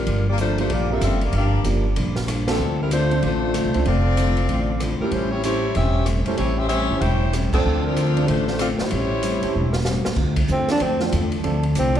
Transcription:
Already playing: G3 F4
0.00 D4 A#4
0.07 G1 G2 F3 A#3 D4, ride
0.30 A#3 F4 G4 D5
0.38 G2 F3 A3 A#3 D4 F4 C5, hi-hat pedal, ride
0.58 G3 A3 A#3 D4 F4 A#4 C5, ride
0.69 A#1 G2 F3 A#3 D4 F4 D5, ride
0.73 G4
0.91 G3 A#3 C4 D4 F4 A4 A#4 E5
1.01 F#1 G2 F3 A#3 D4 F4 E5, cross-stick, hi-hat pedal, ride
1.05 C4 A4
1.21 A#3 G4, ride
1.25 F4 D5
1.33 G1 G2 F3 A#3 D4 F5, ride
1.37 D4 G4 A#4
1.64 F#1 G2 F3 G3 A#3 D4 F4 A#4, hi-hat pedal, ride
1.95 A#1 G2 F3 A#3 D4, ride
2.16 snare
2.27 G2 F3 A#3 D4, cross-stick, hi-hat pedal, ride
2.48 F3 A3 C4 D4 F4 A4, snare, ride
2.59 D2 D3 A3 C4 F4
2.82 G3 C4 E4 A#4
2.91 D3 A3 C4 D4 F4 C5, hi-hat pedal, ride
3.11 A3 C4 D4 F4 C5, ride
3.22 A1 D3 A3 C4 F4 C5, ride
3.26 D4 F4
3.54 D3 A3 C4 F4, cross-stick, hi-hat pedal, ride
3.65 C2
3.74 C#2 A3 C4 D4 F4 C5, ride
3.85 F1 D3 A3 C4 F4 A4 D5, ride
4.17 D3 A3 C4 D4 F4 C5, hi-hat pedal, ride
4.37 ride
4.49 A1 D3 A3 C4, ride
4.53 F4
4.80 D3 A3 C4 F4, cross-stick, hi-hat pedal, ride
5.00 G3 A3 C4 C#4 E4 G4 A#4 C5, muted upright bass stroke
5.11 A1 A2 G3 C4 C#4 E4 C5, ride
5.31 G3 C4 E4 C#5
5.44 A2 G3 A3 C4 C#4 E4 G4 C5 C#5, hi-hat pedal, ride
5.75 E1 A2 G3 C4 C#4 G4 C5 E5, ride
6.06 A2 G3 C4, cross-stick, hi-hat pedal, ride
6.10 C#4
6.26 G3 A3 C#4 E4 G4 A4 C5, muted upright bass stroke, ride
6.38 A1 A2 G3 C4 C#4 E4 C#5, ride
6.59 C#4 G4 C5 E5
6.69 A2 G3 C4 C#4 G4 C5 E5, hi-hat pedal, ride
6.90 G1 A3 C#4 E4 G4 C5
7.01 E1 A2 G3 C4 C#4 E4 C5 C#5 G5, ride
7.33 A2 G3 C4 C#4, cross-stick, hi-hat pedal, ride
7.53 F3 A3 C4 D4 F4 A4 C5, muted upright bass stroke, kick, crash
7.65 D2 D3 A3 C4 F4
7.86 F3 C4 D4 A#4
7.96 D3 A3 C4 F4, hi-hat pedal, ride
8.17 A3 C4 D4 F4 C5, ride
8.27 A1 D3 A3 C4 D4 F4 C5, ride
8.32 F4
8.48 A3 D4 F4 C5, snare
8.59 D3 A3 C4 F4 A4 D5, cross-stick, hi-hat pedal, ride
8.79 G3 E4 C5 C#5, muted upright bass stroke, snare
8.91 A1 A2 G3 C4 C#4, ride
9.23 A2 G3 C4 C#4, hi-hat pedal, ride
9.43 A3 C#4 E4 G4 C5, muted upright bass stroke, ride
9.55 E1 A2 G3 C4 C#4
9.73 snare
9.85 A2 G3, snare, hi-hat pedal
9.89 C4 C#4
10.05 muted upright bass stroke, snare
10.16 D2 D3 A3 C4 F4, kick, crash
10.36 kick, ride
10.48 E2 D3 A3 C4, hi-hat pedal
10.52 F4
10.68 F3 A3 C4 D4 A4, snare, ride
10.80 F2 D3 A3 C4, ride
10.84 F4
11.00 F3 A3 C4 D4 C5, snare
11.12 E2 D3 A3 C4 F4, hi-hat pedal, ride
11.32 ride
11.43 D2 D3 F3 A3 C4 D4 F4 A4, ride
11.63 ride
11.75 C2 D3 A3 C4 F4, hi-hat pedal, ride
11.95 F3 A3 C4 D4 C5, ride

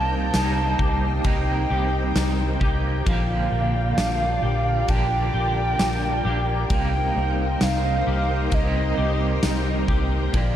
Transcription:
Already playing: C2 C3 G3 A#3 D#4 G4 A#4 C5 G5 A5
0.32 C2 G3 A#3 D#4, snare, ride, tambourine
0.37 G4
0.79 C2 G4, kick
1.24 C2 C3 G3 A#3 D#4 G4 G5, kick, ride
1.70 C2 G4
2.15 C2 D#4, snare, ride, tambourine
2.60 C2 D#4 G4, kick
2.65 A#3
3.05 A#1 A#2 D3 F3 F4 A#4 D5 F5, kick, ride
3.10 A#3 D4 G4
3.52 A#1 A#3
3.97 A#1 D4, snare, ride, tambourine
4.43 A#1 G4
4.88 A#1 A#2 D3 F3 A#3 D4 G4 G5, kick, ride
5.34 A#1 G4
5.79 A#1 D4, snare, ride, tambourine
6.24 A#1 A#3 D4 G4
6.29 F3
6.68 C2 C3 G3 A#3 D#4 C5 G5, kick, ride
6.72 A#3 D#4 G4
7.16 C2 A#3
7.61 C2 D#4 F5, snare, ride, tambourine
8.07 C2 G4
8.50 C2 C3 G3 D#4, kick, ride
8.54 A#3 D#4 G4 D#5
8.98 C2 G4
9.43 C2 D#4, snare, ride, tambourine
9.88 C2 G4, kick
10.33 A#1 A#2 D3 F3 A#3 D4 F4 G4 D5 G5, kick, ride

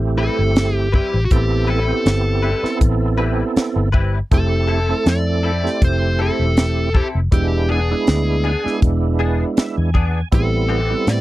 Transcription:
Already playing: A1 A3 C4 E4 G4
0.18 G3 C4 E4 A4 B4
0.39 G1
0.56 snare, closed hi-hat
0.75 G4
0.92 G3 C4 E4 G4 B4, kick
1.14 A1
1.25 F#4
1.31 A1 B3 C4 E4 G4 A4, kick, closed hi-hat
1.67 G3 C4 E4 A4 B4
1.88 B3 C4 E4 G4
2.06 G1, snare, closed hi-hat
2.42 G3 C4 E4 B4
2.63 B3 C4 E4 A4, muted fingered electric bass stroke, snare
2.81 A1, kick, closed hi-hat
3.18 G3 C4 E4 B4
3.56 muted fingered electric bass stroke, snare, closed hi-hat
3.76 G1
3.92 G3 C4 E4 B4, kick
4.31 F1 A3 C4 E4 G4 A4, kick, closed hi-hat
4.68 C4 E4 A4
4.89 A3 C4 E4 A4
5.06 F2 D5, snare, closed hi-hat
5.43 C4 E4 A4
5.64 A3 C4 E4 G4, snare
5.82 F1 C5, kick, closed hi-hat
6.19 C4 E4 A4
6.39 E1
6.57 snare, closed hi-hat
6.94 C4 E4 G4 A4, kick
7.15 F1
7.31 E1 G#3 B3 D4 E4 G4, kick, closed hi-hat
7.69 B3 D4 G#4
7.90 G#3 B3 D4 E4
8.07 D2, snare, closed hi-hat
8.44 B3 D4 G#4
8.64 G#3 B3 D4 E4, muted fingered electric bass stroke, snare
8.82 E1, kick, closed hi-hat
9.19 B3 D4 G#4
9.57 E5, muted fingered electric bass stroke, snare, closed hi-hat
9.77 E2 G#5
9.94 B3 D4 G#4, kick
10.32 A1 G3 B3 C4 E4 A4, kick, closed hi-hat
10.69 E3 B3 C4 G4
10.90 G3 B3 C4 E4
11.07 A2 D5, snare, closed hi-hat

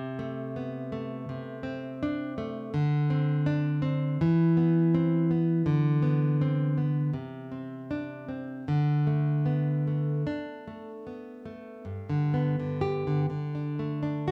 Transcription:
Already playing: C3
0.19 A3
0.56 B3
0.92 A3
1.29 C3
1.63 C4
2.03 D4
2.38 A3
2.74 D3
3.10 C4
3.46 D4
3.82 C4
4.21 E3
4.57 B3
4.95 C4
5.31 B3
5.66 D3
6.02 B3
6.41 C4
6.78 B3
7.14 C3
7.52 C4
7.91 D4
8.29 C4
8.68 D3
9.07 A3
9.46 B3
9.87 A3
10.27 D4
10.68 A3
11.07 B3
11.45 A3
11.85 G2
12.10 D3
12.34 B3
12.60 D3
12.81 G4
13.07 D3
13.30 D3
13.55 D4
13.79 A3
14.03 D4
14.28 F#4

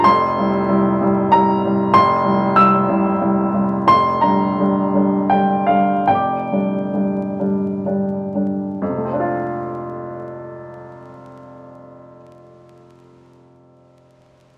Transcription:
0.04 F1 F2 C6
0.37 C3 G3 E4
0.69 C3 G3 E4
1.01 C3 G3 E4
1.32 C3 G3 E4 A#5
1.65 C3 G3 E4
1.94 F1 F2 C6
2.24 C3 G3 E4
2.56 C3 G3 E4 E6
2.88 C3 G3 E4
3.21 C3 G3 E4
3.54 C3 G3 E4
3.87 F1 F2 C6
4.21 D3 G3 D4 A#5
4.60 D3 G3 D4
4.94 D3 G3 D4
5.30 D3 G3 D4 G5
5.67 D3 G3 D4 F5
6.08 F1 F2 D5 G5
6.15 D6
6.52 D3 G3 D4
6.93 D3 G3 D4
7.40 D3 G3 D4
7.85 D3 G3 D4
8.35 D3 G3 D4
8.82 F2
8.89 C3
8.97 A3
9.05 C4
9.13 D4
9.20 F4

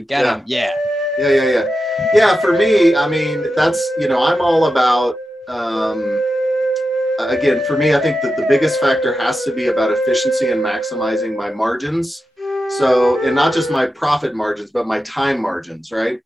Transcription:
0.52 D5
1.40 C5
1.67 E5
2.44 C5
3.02 B4
3.55 C5
5.73 B4
5.94 C5
7.24 D5
8.00 E5
8.43 C5
9.03 B4
9.54 C5
12.38 G4
13.15 A4
13.44 B4

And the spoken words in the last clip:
can get Yeah. them. Yeah. Yeah, yeah, yeah. Yeah, for me, I mean, that's, you know, I'm all about um again, for me, I think that the biggest factor has to be about efficiency and maximizing my margins. So, and not just my profit margins, but my time margins, right?